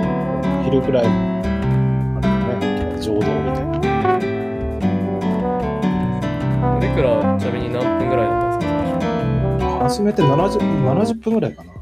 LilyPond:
<<
  \new Staff \with { instrumentName = "Trombone" } { \time 4/4 \key d \mixolydian \tempo 4 = 151 b8 c'8 cis'8 c'4 r4. | r1 | a8 c'8 e'8 g'8 fis'8 r4. | \key g \major r8 g8 a8 b8 a8 r4. |
r8 b8 c'8 d'8 c'8 r4 e'8 | f'4. d'8 c'8 bes8 a8 g8 | fis8 b8 r2 c'8 bes8 | }
  \new Staff \with { instrumentName = "Nylon-string guitar" } { \time 4/4 \key d \mixolydian << { <fis c' e'>4 <fis c' e'>4. <fis c' e'>4 <g a e'>8~ | <g a e'>4 r8 <g a e'>4 <b d' gis'>4. | <a c' g'>4 r8 <a c' g'>4 <a c' g'>4. | \key g \major <fis b d'>4 <fis b d'>4. <fis b d'>4 <e a d'>8~ |
<e a d'>4 <e a d'>4 r8 <ees a d'>4 <a d'>8~ | <a d'>4 r8 <e a d'>4 <e a d'>4. | <c' fis' b'>4 r8 <c' fis' b'>4 <g c' ees'>4. | } \\ { d2 a,2 | c2 g,4 r4 | d2 a,2 | g,2 d2 |
c2 g,4 r4 | bes,2 f,2 | d2 a,4 r4 | } >> }
  \new Staff \with { instrumentName = "Upright bass" } { \clef bass \time 4/4 \key d \mixolydian d,2 a,,8 a,,8 r8 d,8 | c,2 g,8 d,16 r16 e,8 e,8 | d,2 a,,8 a,,8 r8 d,8 | \key g \major g,,4. d,8 d,8 r8 b,,4 |
c,4. g,8 g,8 r8 f,4 | bes,,4. f,8 f,8 r8 c,4 | d,4. a,,8 a,,8 r8 aes,,4 | }
>>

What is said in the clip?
もうなんかヒルクライムのうんあれだよね。いきなり浄土みたいな、うん。うん、乗り倉ちなみに何分ぐらいだったんですか最初？初めて 70, 70分ぐらいかな。